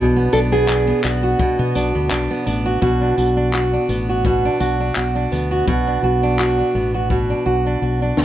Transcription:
0.00 0.27 B1 loud
0.00 1.38 B2 medium
0.00 0.16 B3 medium
0.00 0.32 D4 medium
0.16 0.52 B3 medium
0.32 0.92 B1 medium
0.32 0.68 D4 medium
0.32 0.38 A4 loud
0.32 tambourine medium
0.52 0.87 B3 medium
0.52 1.05 G#4 loud
0.68 1.03 D4 medium
0.68 clap loud
0.87 1.58 B3 medium
1.03 1.34 B1 medium
1.03 1.75 D4 medium
1.03 2.08 F#4 medium
1.03 clap loud
1.03 tambourine medium
1.23 2.65 F#4 medium
1.39 2.80 B2 medium
1.39 kick loud
1.59 1.72 B2 medium
1.59 1.95 B3 medium
1.75 1.91 B1 medium
1.75 2.10 D4 medium
1.75 tambourine medium
1.95 2.08 D2 medium
1.95 2.30 B3 medium
2.10 2.27 B1 loud
2.10 2.46 D4 medium
2.10 clap loud
2.30 3.89 B3 medium
2.46 2.76 A1 medium
2.46 3.01 D4 medium
2.46 tambourine medium
2.66 2.82 F#4 medium
2.82 3.11 B1 medium
2.82 4.24 B2 medium
2.82 3.17 F#4 medium
2.82 kick loud
3.01 3.35 D4 medium
3.17 3.76 B1 medium
3.17 3.53 F#4 medium
3.17 tambourine medium
3.37 3.72 D4 medium
3.53 4.09 F#4 medium
3.53 clap loud
3.73 4.44 D4 medium
3.89 4.47 A1 medium
3.89 5.31 B3 medium
3.89 tambourine medium
4.09 4.26 F#4 medium
4.25 5.66 B2 medium
4.25 4.60 F#4 medium
4.25 kick loud
4.45 4.79 D4 medium
4.60 4.90 B1 medium
4.60 4.96 F#4 medium
4.60 tambourine medium
4.80 5.14 D4 medium
4.96 5.25 B1 medium
4.96 5.51 F#4 medium
4.96 clap loud
5.15 5.86 D4 soft
5.32 5.61 D2 medium
5.32 6.74 B3 medium
5.32 tambourine medium
5.51 5.68 F#4 medium
5.67 5.97 B1 medium
5.67 7.09 B2 medium
5.67 6.03 F#4 medium
5.67 kick loud
5.87 6.22 D4 medium
6.03 6.61 B1 medium
6.03 6.39 F#4 medium
6.23 6.57 D4 medium
6.39 6.94 F#4 medium
6.39 clap medium
6.59 7.29 D4 medium
6.75 7.33 A1 medium
6.75 8.16 B3 medium
6.94 7.11 F#4 medium
7.10 8.24 B2 medium
7.10 7.45 F#4 medium
7.10 kick medium
7.30 7.65 D4 medium
7.46 7.75 B1 medium
7.46 7.82 F#4 medium
7.66 8.01 D4 medium
7.82 8.11 B1 medium
7.82 8.24 F#4 medium
8.02 8.24 D4 soft
8.17 8.24 D2 medium
8.17 8.24 B3 soft
8.17 snare medium

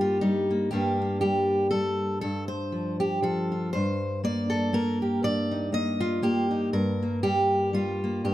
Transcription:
0.00 0.71 G2 medium
0.00 0.21 G3 medium
0.00 0.49 A#3 soft
0.00 0.21 F4 medium
0.00 0.51 G4 medium
0.21 0.70 G3 medium
0.21 0.72 D#4 medium
0.51 0.72 A#3 soft
0.71 2.21 G2 medium
0.71 1.21 G3 soft
0.71 1.00 A#3 soft
0.71 3.51 D4 soft
0.71 1.20 G4 medium
1.02 2.23 A#3 soft
1.21 1.71 G3 medium
1.21 1.70 G4 medium
1.71 2.20 G3 medium
1.71 2.20 A4 medium
2.21 3.73 G2 medium
2.21 2.48 A4 medium
2.48 2.99 C5 medium
2.72 3.21 F3 medium
3.00 3.22 G4 medium
3.22 3.73 F3 medium
3.22 3.72 A4 medium
3.52 3.70 F4 soft
3.73 5.22 G2 medium
3.73 4.23 C5 medium
4.24 4.73 A#3 medium
4.24 4.74 D5 loud
4.50 5.00 A4 medium
4.73 5.72 A#3 medium
4.73 5.24 A#4 medium
5.02 6.03 G4 soft
5.23 6.73 G2 medium
5.23 5.73 D5 loud
5.51 6.00 D#4 soft
5.72 6.22 A#3 medium
5.72 6.23 D#5 loud
6.00 6.50 F4 medium
6.22 7.03 A#3 medium
6.22 6.73 G4 medium
6.51 6.70 D#4 soft
6.73 8.24 G2 medium
6.73 7.23 A#4 medium
7.03 8.03 A#3 soft
7.23 7.73 G3 medium
7.23 8.23 G4 loud
7.73 8.34 G3 medium
7.73 8.24 F4 medium
8.04 8.34 A#3 soft
8.24 8.34 G2 medium
8.24 8.34 G4 medium

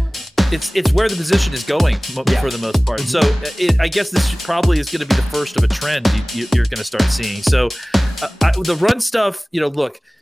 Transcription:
0.14 closed hi-hat medium
0.14 open hi-hat loud
0.27 closed hi-hat soft
0.38 kick loud
0.38 snare loud
0.38 closed hi-hat medium
0.38 open hi-hat medium
0.62 closed hi-hat medium
0.62 open hi-hat loud
0.85 kick loud
0.85 closed hi-hat medium
0.98 closed hi-hat soft
0.98 closed hi-hat medium
1.09 closed hi-hat medium
1.09 open hi-hat loud
1.21 snare soft
1.32 kick loud
1.32 snare loud
1.32 closed hi-hat medium
1.56 closed hi-hat medium
1.56 open hi-hat loud
1.69 closed hi-hat medium
1.80 kick loud
1.80 closed hi-hat medium
1.92 snare soft
2.03 closed hi-hat medium
2.03 open hi-hat loud
2.16 closed hi-hat soft
2.27 kick loud
2.27 snare loud
2.27 closed hi-hat medium
2.50 closed hi-hat medium
2.50 open hi-hat loud
2.63 open hi-hat medium
2.74 kick loud
2.74 closed hi-hat medium
2.87 closed hi-hat medium
2.98 snare soft
2.98 closed hi-hat medium
2.98 open hi-hat loud
3.22 kick loud
3.22 snare loud
3.22 closed hi-hat medium
3.45 closed hi-hat medium
3.45 open hi-hat loud
3.58 open hi-hat medium
3.69 kick loud
3.69 closed hi-hat medium
3.92 closed hi-hat medium
3.92 open hi-hat loud
4.05 closed hi-hat soft
4.15 kick loud
4.15 snare loud
4.15 closed hi-hat medium
4.15 open hi-hat medium
4.39 closed hi-hat medium
4.39 open hi-hat loud
4.63 kick loud
4.63 closed hi-hat medium
4.75 closed hi-hat soft
4.87 closed hi-hat medium
4.87 open hi-hat loud
5.00 snare soft
5.10 kick loud
5.10 snare loud
5.10 closed hi-hat medium
5.34 closed hi-hat medium
5.34 open hi-hat loud
5.47 closed hi-hat soft
5.58 kick loud
5.58 closed hi-hat medium
5.70 snare soft
5.70 closed hi-hat soft
5.81 closed hi-hat medium
5.81 open hi-hat loud
5.94 closed hi-hat soft
6.05 kick loud
6.05 snare loud
6.05 closed hi-hat medium
6.18 closed hi-hat soft
6.28 closed hi-hat medium
6.28 open hi-hat loud
6.41 open hi-hat medium
6.52 kick loud
6.52 closed hi-hat medium
6.65 closed hi-hat medium
6.76 snare soft
6.76 closed hi-hat medium
6.76 open hi-hat loud
6.99 kick loud
6.99 snare loud
6.99 closed hi-hat medium
7.23 closed hi-hat medium
7.23 open hi-hat loud
7.36 open hi-hat medium
7.47 kick loud
7.47 closed hi-hat medium
7.70 closed hi-hat medium
7.70 open hi-hat loud
7.83 closed hi-hat soft
7.94 kick loud
7.94 snare loud
7.94 closed hi-hat medium
7.94 open hi-hat medium
8.17 closed hi-hat medium
8.17 open hi-hat loud
8.41 kick loud
8.41 closed hi-hat medium
8.53 closed hi-hat soft
8.53 closed hi-hat medium
8.65 closed hi-hat medium
8.65 open hi-hat loud
8.78 snare soft
8.88 kick loud
8.88 snare loud
8.88 closed hi-hat medium

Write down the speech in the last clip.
it's it's where the position is going yeah. for the most part. Mm-hmm. So uh, it, I guess this probably is going to be the first of a trend you, you, are going to start seeing. So uh, I, the run stuff, you know, look,